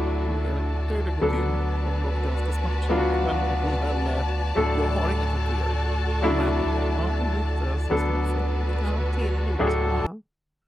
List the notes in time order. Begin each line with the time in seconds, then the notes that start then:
Already playing: D2 F#3 A3 D4 E4 F#4 A4 D5 A5
1.21 D2 D3 F#3 B3 D4 F#4 A4 B4
2.89 F#3 B3 D4 F4
2.97 F#4
3.31 D2
4.55 D2 A2 F#3 A3 D4 F#4 A4
6.22 F#3 A3 D4 E4
6.65 D2
7.90 D2 D3 F#3 B3 D4 F#4 A4 B4
9.59 D2 A2 F#3 A3 D4 G#4 A4 A5
9.67 A4
10.03 D2